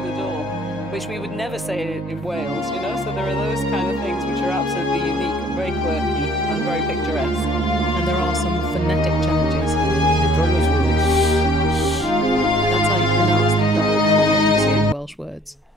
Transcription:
Already playing: G#1 C3 D#3 C4 D#4 C5 G#5
0.50 F3
1.41 D#3
2.31 C#2 C#4 F4 F5
2.54 A#3 C#4
2.75 C#4 F4
2.97 A#3 C#4
3.19 C#4 F4 A#4 A#5
3.40 A#3 C#4
3.60 C#4 F4
3.80 A#3 C#4
4.00 C#4 F4 G#4 G#5
4.21 A#3 C#4
4.42 C#4 F4
4.62 A#3 C#4
4.82 C#4 F4
5.02 A#3 C#4
5.23 C#4 F4
5.43 A#3 C#4
5.61 D2 G#3 F4 G4 G5
5.83 A#3 D4
6.02 G#3 F4
6.21 A#3 D4
6.40 G#3 F4
6.60 A#3 D4
6.80 G#3 F4
7.00 A#3 D4
7.19 G#3 F4 F5
7.41 A#3 D4
7.60 G#3 F4
7.81 A#3 D4
8.01 G#3 F4
8.20 A#3 D4
8.40 G#3 F4
8.59 A#3 D4
8.78 D#2 A#3 D#4 D#5
9.00 C#4 G4
9.20 A#3 D#4
9.43 C#4 G4
9.63 A#3 D#4 G#4 G#5
9.84 C#4 G4
10.04 A#3 D#4
10.24 C#4 G4
10.43 A#3 D#4 G4 G5
10.64 C#4 G4
10.84 A#3 D#4
11.03 C#4 G4
11.23 A#3 D#4
11.44 C#4 G4
11.63 A#3 D#4
11.83 C#4 G4
12.02 G#1 G#2 G#3 D#4 F4 F5
12.22 C4 G#4
12.42 G#3 D#4
12.62 C4 G#4
12.81 G#3 D#4
13.01 C4 G#4
13.20 G#3 D#4
13.38 C4 G#4
13.58 G#3 D#4 D#5
13.77 C4 G#4
13.97 G#3 D#4
14.17 C4 G#4
14.37 G#3 D#4
14.57 C4 G#4
14.76 G#3 D#4

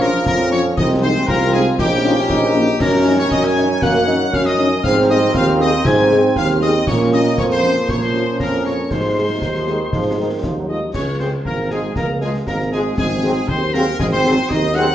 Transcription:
Already playing: A#1 F3 C#4 F4
0.01 F3 C#4 F4 A#4 A#5, snare
0.26 F2 A#4 A#5, concert bass drum, snare
0.40 snare
0.51 F3 C#4 F4 C#5 C#6, snare
0.77 C2 G#3 C4 D#4 D#5 D#6, concert bass drum, snare, crash
1.02 G#3 C4 D#4 C5 C6
1.27 C2 F4 A#4 A#5, concert bass drum, snare
1.41 snare
1.53 G#3 C4 D#4 G#4 G#5, snare
1.78 A#1 D#3 C#4 D#4 G4 G5, concert bass drum, snare
2.05 A#3 C#4 D#4 F4
2.30 A#1 D#4, concert bass drum, snare
2.54 A#3 C#4 D#4
2.80 F#2 D#3 C#4 A#4 A#5, concert bass drum, snare, crash
3.06 C#4 D#4
3.19 C#5 C#6
3.31 F#2 D#5 D#6, concert bass drum, snare
3.44 G#5 G#6, snare
3.56 C#4 D#4, snare
3.82 F#2 A#3 F#5 F#6, concert bass drum, snare
3.95 snare
4.07 C#4 D#4, snare
4.33 F#2 C#4 F5 F6, concert bass drum, snare
4.45 D#5 D#6, snare
4.58 C#4 D#4, snare
4.83 G#2 D#3 C4 F5 F6, concert bass drum, snare, crash
5.10 C4 D#4 G#4 D#5 D#6
5.34 D#2 F4 F5 F6, concert bass drum, snare
5.47 snare
5.60 C4 D#4 G#4 D#5 D#6, snare
5.85 G#2 D#4 G#5 G#6, concert bass drum, snare
5.98 snare
6.11 C4 D#4 G#4, snare
6.36 D#2 F5 F6, concert bass drum, snare
6.49 snare
6.62 C4 D#4 G#4 D#5 D#6, snare
6.87 A#2 F3 A#3 C#4 C#5 C#6, concert bass drum, snare, crash
7.13 C#4 F4 D#5 D#6
7.38 F2 F4 C#5 C#6, concert bass drum, snare
7.50 C5 C6, snare
7.63 C#4 F4, snare
7.88 A#2 C#4 C#5 C#6, concert bass drum, snare
8.01 C5 C6, snare
8.14 C#4 F4, snare
8.39 F2 A#4 A#5, concert bass drum, snare
8.52 snare
8.65 C#4 F4 C#5 C#6, snare
8.90 G#2 D#3 G#3 D#4 C5 C6, concert bass drum, snare, crash
9.17 G#3 D#4 G#4
9.41 D#2 D#3, concert bass drum, snare
9.54 F3, snare
9.67 D#3 G#3 D#4 G#4, snare
9.92 G#2 F3, concert bass drum, snare
10.18 D#3 G#3 D#4 G#4
10.42 D#2 F3, concert bass drum, snare
10.56 F#3
10.68 F3 G#3 D#4 G#4 D#5 D#6
10.94 C#2 C#4 C#5 C#6, concert bass drum, snare, crash
11.19 F3 G#3 C4 F4 G#4 C5 C6, snare
11.45 G#1 A#3 A#4 A#5, concert bass drum
11.70 F3 G#3 F4 G#4 G#5, snare
11.96 C#2 A#3 A#4 A#5, concert bass drum, snare
12.21 F3 G#3 F4 G#4 G#5, snare
12.34 snare
12.47 G#1 A#3 A#4 A#5, concert bass drum, snare
12.60 snare
12.72 F3 G#3 F4 G#4 G#5, snare
12.98 G#1 G#3 G#4 G#5, concert bass drum, snare, crash
13.23 F#3 C4 F#4 G#4, snare
13.48 D#2 C4 C5 C6, concert bass drum
13.74 F#3 A#3 C4 F#4 G#4 A#4 A#5, snare
13.99 G#1 G#3 G#4 G#5, concert bass drum, snare
14.11 C4 C5 C6
14.25 F#3 C4 F#4 G#4, snare
14.38 snare
14.49 D#2 D#4 D#5 D#6, concert bass drum, snare
14.63 snare
14.75 F#3 C4 F#4 G#4 F#5 F#6, snare

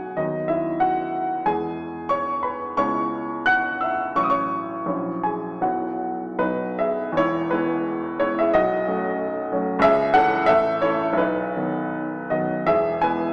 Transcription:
Already playing: B1 F#3 B3 D#4 F#4 G#4 F#5 G#5
0.17 D#2 F#3 B3 D#4 F#4 D#5
0.48 E4 E5
0.80 F#4 F#5
1.46 E2 G#3 B3 E4 G#4 G#5
2.09 C#5 C#6
2.43 B4 B5
2.77 C#2 G#3 B3 E4 C#5 C#6
3.46 F#5 F#6
3.81 E5 E6
4.16 A1 F#3 C#4 E4 C#6
4.23 D#6
4.30 C#5 C#6
4.86 A#1 F#3 C#4 E4
5.23 G#4 G#5
5.61 B1 F#3 B3 E4 F#4 F#5
6.39 B1 F#3 B3 D#4 B4
6.79 G#4 E5
7.12 E2
7.17 E1 E4 C#5
7.51 G#3 B3 E4 B4
8.20 G#3 B3 E4 C#5
8.39 G#4 E5
8.53 B1 F#4 D#5
8.88 F#3 A3 C#4
9.51 F#3 A3 C#4
9.79 C#2 E5
9.83 G#4
10.14 E3 G#3 C#4 A4 F#5
10.46 A1 A4 E5
10.82 E3 A3 C#4 E4 C#5
11.13 B1
11.17 D#4 B4
11.56 D#3 F#3 B3
12.30 D#3 F#3 B3 F#4 D#5
12.66 E1 E2 G#4 E5
13.02 E3 G#3 B3 B4 G#5

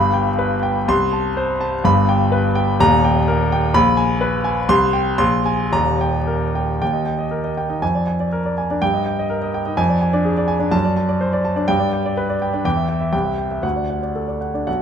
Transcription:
Already playing: G1 G2 B5
0.14 G5
0.39 B4
0.63 G5
0.88 C2 C6
1.13 A5
1.37 C5
1.61 A5
1.84 G1 G2 B5
2.09 G5
2.32 B4
2.55 G5
2.79 D#1 D#2 A#5
3.04 G5
3.28 A#4
3.52 G5
3.74 A#1 B5
3.97 G#5
4.21 B4
4.44 G#5
4.69 C2 C6
4.93 G5
5.18 A#1 C6
5.46 G#5
5.72 D#1 D#2 A#5
6.01 G5
6.27 A#4
6.55 G5
6.81 D#2 G5
6.93 D#5
7.06 G5
7.19 D#5
7.31 A#4
7.44 D#5
7.57 G5
7.69 D#4 D#5
7.82 F2 G#5
7.95 D5
8.07 G#5
8.20 D5
8.32 A#4
8.46 D5
8.58 G#5
8.71 D4 D5
8.82 G2 G5
8.94 D#5
9.06 G5
9.19 D#5
9.30 A#4
9.42 D#5
9.54 G5
9.66 D#4 D#5
9.77 F2 G#5
9.89 D5
10.02 G#5
10.13 D4 D5
10.25 G#4
10.37 D5
10.48 G#5
10.60 D4 D5
10.71 F#2 A5
10.85 D5
10.96 A5
11.09 D5
11.21 C5
11.33 D5
11.45 A5
11.56 D4 D5
11.68 G2 G5
11.80 D5
11.93 G5
12.06 D5
12.17 B4
12.30 D5
12.42 G5
12.53 D4 D5
12.65 E2 G5
12.76 E5
12.89 G5
13.01 E5
13.12 C2 G5
13.25 E5
13.38 G5
13.51 E5
13.63 D2 F#5
13.76 D5
13.90 F#5
14.03 D5
14.15 A4
14.28 D5
14.41 F#5
14.54 D4 D5
14.67 B1 F#5

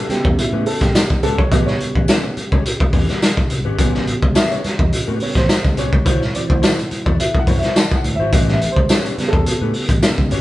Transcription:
Already playing: B2 C#4 G4 A4
0.09 C#3 G3 B3 G4, muted picked electric bass stroke, muted clean electric guitar stroke, snare, closed hi-hat
0.25 E2 D#4, kick
0.38 E4, muted picked electric bass stroke, muted clean electric guitar stroke, closed hi-hat
0.53 A2 C#4 G4 B4
0.66 A4, muted clean electric guitar stroke, open hi-hat
0.81 A1 G4, muted clean electric guitar stroke, kick, snare, closed hi-hat
0.95 snare, closed hi-hat, tambourine
1.10 muted picked electric bass stroke, muted clean electric guitar stroke, kick
1.23 C#2 C#4 G4 A4 B4, closed hi-hat
1.38 C#5, muted clean electric guitar stroke, kick
1.51 A1 C#3 G3 B3 C#4 G4 B4 D#5, kick, closed hi-hat
1.67 C#5, snare
1.80 muted clean electric guitar stroke, closed hi-hat
1.95 A1 C#4 G4 B4, kick
2.08 C#4 G4 B4, snare, closed hi-hat, tambourine
2.37 muted picked electric bass stroke, muted clean electric guitar stroke, closed hi-hat
2.52 C#2 C#4 G4 C#5, kick
2.65 muted clean electric guitar stroke, closed hi-hat
2.80 muted picked electric bass stroke, muted clean electric guitar stroke, kick
2.93 E2 C#4 G4 B4, kick, open hi-hat
3.09 C#4 G4 B4, snare, closed hi-hat
3.22 muted clean electric guitar stroke, snare, closed hi-hat, tambourine
3.37 muted clean electric guitar stroke, kick
3.50 C2, closed hi-hat
3.65 G#1 C#4 G4 B4
3.78 A1 B2 C#3 G3 C#4 G4 B4, kick, closed hi-hat
3.94 snare
4.07 closed hi-hat
4.22 C#2, muted clean electric guitar stroke, kick
4.35 C#4 G4 B4 E5, snare, closed hi-hat, tambourine
4.51 C#5, closed hi-hat
4.64 muted clean electric guitar stroke, muted picked electric bass stroke, snare, closed hi-hat
4.79 E2 D#5, muted clean electric guitar stroke, kick
4.92 muted clean electric guitar stroke, muted picked electric bass stroke, closed hi-hat
5.07 A2 C#4 G4 B4
5.20 C#3 G3 B3 C#5, muted clean electric guitar stroke, open hi-hat
5.35 A1 C5, kick, snare, closed hi-hat
5.49 snare, closed hi-hat, tambourine
5.64 C#2, muted clean electric guitar stroke, kick
5.77 C2 C#4 G4 B4 C#5, closed hi-hat
5.92 C#2, muted clean electric guitar stroke, kick
6.05 D2 C4 E4 F#4 C5, kick, closed hi-hat
6.21 snare
6.33 E3 F#3 C4 D5, muted clean electric guitar stroke, closed hi-hat
6.48 D2 E4 F#4 C5, kick
6.62 E4 F#4 C5, snare, closed hi-hat, tambourine
6.79 closed hi-hat
6.91 muted clean electric guitar stroke, muted picked electric bass stroke, closed hi-hat
7.06 E2 E4 F#4 D5, kick
7.19 E5, muted clean electric guitar stroke, closed hi-hat
7.35 muted picked electric bass stroke, muted clean electric guitar stroke, kick
7.39 F#5
7.47 F#2 E4 F#4 C5, kick, open hi-hat
7.58 E5
7.63 E4 F#4 C5, snare, closed hi-hat
7.76 A5, snare, closed hi-hat, tambourine
7.91 muted clean electric guitar stroke, kick
7.96 F#5
8.04 D2, closed hi-hat
8.15 G#1 E5
8.20 E4 F#4 C5
8.32 A1 B3 C#4 G4 B4 D#5, kick, closed hi-hat
8.48 snare
8.53 E5
8.61 closed hi-hat
8.72 C5
8.76 C#2, muted clean electric guitar stroke, kick
8.89 C#4 G4 B4 C#5, snare, closed hi-hat, tambourine
9.05 closed hi-hat
9.18 C#3 G3 B3, muted picked electric bass stroke, muted clean electric guitar stroke, snare, closed hi-hat
9.28 A4
9.33 E2, muted clean electric guitar stroke, kick
9.46 muted clean electric guitar stroke, muted picked electric bass stroke, closed hi-hat
9.61 A2 C#4 G4 B4
9.74 muted clean electric guitar stroke, open hi-hat
9.89 A1, muted clean electric guitar stroke, kick, closed hi-hat
10.03 C#3 G3 B3, snare, closed hi-hat, tambourine
10.18 C#2, muted clean electric guitar stroke, kick
10.31 G1 C#4 G4 B4 C#5, closed hi-hat

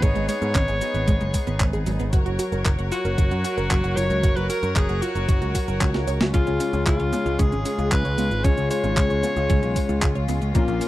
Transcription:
Already playing: B3 D#4 G#4
0.02 G#1 G#3 C#5, kick, closed hi-hat, cabasa
0.15 G#1 G#3, closed hi-hat, cabasa
0.29 G#3 C#5, open hi-hat, cabasa
0.42 G#2 B3, closed hi-hat, cabasa
0.55 G#1 C#4, kick, clap, closed hi-hat, cabasa
0.68 G#1 G#4, closed hi-hat, cabasa
0.81 F#3, open hi-hat, cabasa
0.94 G#1 B3, closed hi-hat, cabasa
1.08 G#1 G#3, kick, closed hi-hat, cabasa
1.21 F#1 G#3, closed hi-hat, cabasa
1.34 G#3, kick, open hi-hat, cabasa
1.47 G#1 B3, closed hi-hat, cabasa
1.60 G#1 C#4, kick, clap, closed hi-hat, cabasa
1.73 G#1 G#4, closed hi-hat, cabasa
1.86 G#1 F#3, open hi-hat, cabasa
2.00 G#1 B3, closed hi-hat, cabasa
2.13 F#1 F#3 F#4 A#4 C#5, kick, closed hi-hat, cabasa
2.26 F#1 F#4, closed hi-hat, cabasa
2.39 F#4, open hi-hat, cabasa
2.52 F#1 A#4, closed hi-hat, cabasa
2.65 F#1 A#4, kick, clap, closed hi-hat, cabasa
2.79 F#1 F#5, closed hi-hat, cabasa
2.92 F4 F#4, open hi-hat, cabasa
3.05 F#1 A#4, closed hi-hat, cabasa
3.18 F#1 F#4, kick, closed hi-hat, cabasa
3.31 F#2 F#4, closed hi-hat, cabasa
3.44 F#4, open hi-hat, cabasa
3.58 F#1 A#4, closed hi-hat, cabasa
3.71 F#1 A#4, kick, clap, closed hi-hat, cabasa
3.84 F#1 F#5, closed hi-hat, cabasa
3.97 F#1 F4 C#5, open hi-hat, cabasa
4.10 C#2 A#4, closed hi-hat, cabasa
4.23 F#1 F#4, kick, closed hi-hat, cabasa
4.36 F#1 F#4 B4, closed hi-hat, cabasa
4.49 F#4 A#4, open hi-hat, cabasa
4.63 F#2 A#4, closed hi-hat, cabasa
4.76 F#1 G#4 A#4, kick, clap, closed hi-hat, cabasa
4.89 F#1 F#5, closed hi-hat, cabasa
5.02 F4 F#4, open hi-hat, cabasa
5.15 F#1 A#4, closed hi-hat, cabasa
5.28 F#1 F#4, kick, closed hi-hat, cabasa
5.42 C#2 F#4, closed hi-hat, cabasa
5.55 F#4, kick, open hi-hat, cabasa
5.68 F#1 A#4, closed hi-hat, cabasa
5.81 C#2 C#4, kick, clap, closed hi-hat, cabasa
5.94 C#2 F#4, snare, closed hi-hat, cabasa
6.07 C#2 C#5, open hi-hat, cabasa
6.21 C#2 F#3, snare, closed hi-hat, cabasa
6.34 C#2 C#3 G#3 C#4 F4 G#4, kick, closed hi-hat, cabasa
6.47 C#2 C#4, closed hi-hat, cabasa
6.60 C#4, open hi-hat, cabasa
6.73 C#2 C#3 G#3 C#4 F4 G#4, closed hi-hat, cabasa
6.87 C#2 F4, kick, clap, closed hi-hat, cabasa
7.00 C#2 C#5, closed hi-hat, cabasa
7.13 C#3 G#3 B3 C#4 F4 G#4, open hi-hat, cabasa
7.26 C#2 F4, closed hi-hat, cabasa
7.39 C#2 C#4 G#4, kick, closed hi-hat, cabasa
7.52 G#1 C#4, closed hi-hat, cabasa
7.65 C#4, open hi-hat, cabasa
7.79 C#2 F4, closed hi-hat, cabasa
7.92 C#2 F4 B4, kick, clap, closed hi-hat, cabasa
8.05 C#2 C#5, closed hi-hat, cabasa
8.18 C#2 B3, open hi-hat, cabasa
8.31 G#1 F4, closed hi-hat, cabasa
8.44 C#2 C#3 G#3 C#4 F4 G#4 C#5, kick, closed hi-hat, cabasa
8.58 C#2 C#4, closed hi-hat, cabasa
8.71 C#4 C#5, open hi-hat, cabasa
8.84 G#1 C#3 G#3 C#4 F4 G#4, closed hi-hat, cabasa
8.97 C#2 F4, kick, clap, closed hi-hat, cabasa
9.10 C#2 C#5, closed hi-hat, cabasa
9.23 C#3 G#3 B3 C#4 F4 G#4, open hi-hat, cabasa
9.37 C#2 F4, closed hi-hat, cabasa
9.50 C#2 C#4, kick, closed hi-hat, cabasa
9.63 B1 C#4, closed hi-hat, cabasa
9.76 C#4, kick, open hi-hat, cabasa
9.89 C#2 F4, closed hi-hat, cabasa
10.02 C#2 F4, kick, clap, closed hi-hat, cabasa
10.15 C#2 C#5, closed hi-hat, cabasa
10.29 C#2 B3, open hi-hat, cabasa
10.42 C#2 F4, closed hi-hat, cabasa
10.55 A#1 A#2 A#3 C#4 F4 A#4, kick, closed hi-hat, cabasa
10.68 A#1 A#3, closed hi-hat, cabasa
10.81 A#3, open hi-hat, cabasa

